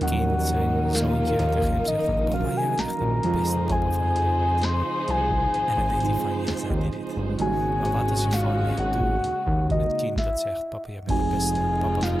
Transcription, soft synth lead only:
0, 0, Header, 1, 2, 480
1, 0, Start_track
1, 0, Key_signature, -5, "major"
1, 0, Tempo, 923077
1, 4, Time_signature, 4, 2, 24, 8
1, 6342, End_track
2, 0, Start_track
2, 0, Title_t, "Soft synth lead"
2, 0, Program_c, 0, 80
2, 13, Note_on_c, 0, 78, 105
2, 494, Note_on_c, 0, 77, 100
2, 501, Note_off_c, 0, 78, 0
2, 975, Note_on_c, 0, 75, 109
2, 983, Note_off_c, 0, 77, 0
2, 1209, Note_off_c, 0, 75, 0
2, 1216, Note_on_c, 0, 77, 101
2, 1336, Note_on_c, 0, 80, 99
2, 1344, Note_off_c, 0, 77, 0
2, 1453, Note_on_c, 0, 82, 105
2, 1461, Note_off_c, 0, 80, 0
2, 1928, Note_off_c, 0, 82, 0
2, 1932, Note_on_c, 0, 80, 117
2, 2413, Note_on_c, 0, 84, 117
2, 2421, Note_off_c, 0, 80, 0
2, 2653, Note_on_c, 0, 80, 105
2, 2661, Note_off_c, 0, 84, 0
2, 3608, Note_off_c, 0, 80, 0
2, 3855, Note_on_c, 0, 80, 126
2, 4334, Note_on_c, 0, 77, 107
2, 4342, Note_off_c, 0, 80, 0
2, 4569, Note_off_c, 0, 77, 0
2, 4574, Note_on_c, 0, 78, 114
2, 5028, Note_off_c, 0, 78, 0
2, 5052, Note_on_c, 0, 75, 92
2, 5271, Note_off_c, 0, 75, 0
2, 5297, Note_on_c, 0, 76, 81
2, 5629, Note_off_c, 0, 76, 0
2, 5774, Note_on_c, 0, 80, 104
2, 6255, Note_on_c, 0, 77, 100
2, 6263, Note_off_c, 0, 80, 0
2, 6342, Note_off_c, 0, 77, 0
2, 6342, End_track
0, 0, End_of_file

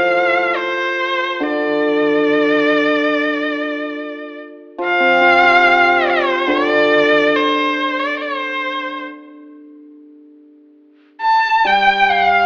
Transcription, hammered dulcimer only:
0, 0, Header, 1, 2, 480
1, 0, Start_track
1, 0, Tempo, 847458
1, 802, Time_signature, 4, 2, 24, 8
1, 4639, Tempo, 868307
1, 6996, End_track
2, 0, Start_track
2, 0, Title_t, "Hammered dulcimer"
2, 0, Program_c, 0, 15
2, 0, Note_on_c, 0, 45, 42
2, 0, Note_on_c, 0, 53, 45
2, 319, Note_off_c, 0, 45, 0
2, 794, Note_on_c, 0, 50, 47
2, 1276, Note_off_c, 0, 53, 0
2, 2237, Note_off_c, 0, 50, 0
2, 2710, Note_on_c, 0, 53, 46
2, 2832, Note_on_c, 0, 60, 40
2, 2951, Note_on_c, 0, 65, 38
2, 3077, Note_on_c, 0, 67, 40
2, 3194, Note_on_c, 0, 72, 38
2, 3665, Note_on_c, 0, 50, 52
2, 3791, Note_off_c, 0, 60, 0
2, 3910, Note_off_c, 0, 65, 0
2, 4033, Note_off_c, 0, 67, 0
2, 4150, Note_off_c, 0, 53, 0
2, 4153, Note_off_c, 0, 72, 0
2, 5107, Note_off_c, 0, 50, 0
2, 6549, Note_on_c, 0, 55, 48
2, 6996, Note_off_c, 0, 55, 0
2, 6996, End_track
0, 0, End_of_file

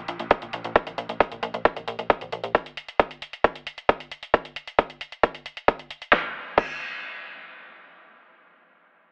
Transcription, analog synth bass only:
0, 0, Header, 1, 2, 480
1, 0, Start_track
1, 0, Tempo, 447761
1, 809, Time_signature, 4, 2, 24, 8
1, 9769, End_track
2, 0, Start_track
2, 0, Title_t, "Analog synth bass"
2, 0, Program_c, 0, 38
2, 90, Note_on_c, 0, 34, 98
2, 190, Note_off_c, 0, 34, 0
2, 211, Note_on_c, 0, 34, 85
2, 310, Note_off_c, 0, 34, 0
2, 450, Note_on_c, 0, 34, 83
2, 550, Note_off_c, 0, 34, 0
2, 570, Note_on_c, 0, 34, 98
2, 670, Note_off_c, 0, 34, 0
2, 690, Note_on_c, 0, 34, 89
2, 790, Note_off_c, 0, 34, 0
2, 930, Note_on_c, 0, 34, 84
2, 1030, Note_off_c, 0, 34, 0
2, 1049, Note_on_c, 0, 34, 98
2, 1150, Note_off_c, 0, 34, 0
2, 1170, Note_on_c, 0, 34, 85
2, 1270, Note_off_c, 0, 34, 0
2, 1409, Note_on_c, 0, 34, 82
2, 1510, Note_off_c, 0, 34, 0
2, 1529, Note_on_c, 0, 34, 104
2, 1629, Note_off_c, 0, 34, 0
2, 1650, Note_on_c, 0, 34, 89
2, 1750, Note_off_c, 0, 34, 0
2, 1890, Note_on_c, 0, 34, 83
2, 1990, Note_off_c, 0, 34, 0
2, 2010, Note_on_c, 0, 34, 97
2, 2110, Note_off_c, 0, 34, 0
2, 2130, Note_on_c, 0, 34, 85
2, 2230, Note_off_c, 0, 34, 0
2, 2370, Note_on_c, 0, 34, 83
2, 2470, Note_off_c, 0, 34, 0
2, 2490, Note_on_c, 0, 34, 94
2, 2590, Note_off_c, 0, 34, 0
2, 2610, Note_on_c, 0, 34, 88
2, 2710, Note_off_c, 0, 34, 0
2, 9769, End_track
0, 0, End_of_file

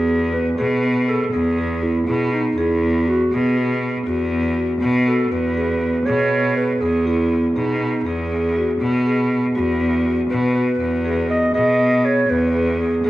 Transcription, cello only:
0, 0, Header, 1, 2, 480
1, 0, Start_track
1, 0, Key_signature, 4, "major"
1, 0, Tempo, 498339
1, 2481, Time_signature, 11, 3, 24, 8
1, 12616, End_track
2, 0, Start_track
2, 0, Title_t, "Cello"
2, 0, Program_c, 0, 42
2, 0, Note_on_c, 0, 40, 73
2, 468, Note_off_c, 0, 40, 0
2, 560, Note_on_c, 0, 47, 68
2, 1190, Note_off_c, 0, 47, 0
2, 1277, Note_on_c, 0, 40, 76
2, 1909, Note_off_c, 0, 40, 0
2, 1992, Note_on_c, 0, 47, 69
2, 2416, Note_off_c, 0, 47, 0
2, 2471, Note_on_c, 0, 40, 72
2, 3106, Note_off_c, 0, 40, 0
2, 3193, Note_on_c, 0, 47, 67
2, 3828, Note_off_c, 0, 47, 0
2, 3912, Note_on_c, 0, 40, 83
2, 4547, Note_off_c, 0, 40, 0
2, 4631, Note_on_c, 0, 47, 72
2, 5057, Note_off_c, 0, 47, 0
2, 5118, Note_on_c, 0, 40, 72
2, 5751, Note_off_c, 0, 40, 0
2, 5837, Note_on_c, 0, 47, 69
2, 6470, Note_off_c, 0, 47, 0
2, 6557, Note_on_c, 0, 40, 75
2, 7190, Note_off_c, 0, 40, 0
2, 7279, Note_on_c, 0, 47, 66
2, 7701, Note_off_c, 0, 47, 0
2, 7755, Note_on_c, 0, 40, 69
2, 8389, Note_off_c, 0, 40, 0
2, 8479, Note_on_c, 0, 47, 68
2, 9111, Note_off_c, 0, 47, 0
2, 9196, Note_on_c, 0, 40, 77
2, 9829, Note_off_c, 0, 40, 0
2, 9921, Note_on_c, 0, 47, 66
2, 10342, Note_off_c, 0, 47, 0
2, 10399, Note_on_c, 0, 40, 70
2, 11030, Note_off_c, 0, 40, 0
2, 11119, Note_on_c, 0, 47, 65
2, 11750, Note_off_c, 0, 47, 0
2, 11839, Note_on_c, 0, 40, 75
2, 12469, Note_off_c, 0, 40, 0
2, 12559, Note_on_c, 0, 47, 69
2, 12616, Note_off_c, 0, 47, 0
2, 12616, End_track
0, 0, End_of_file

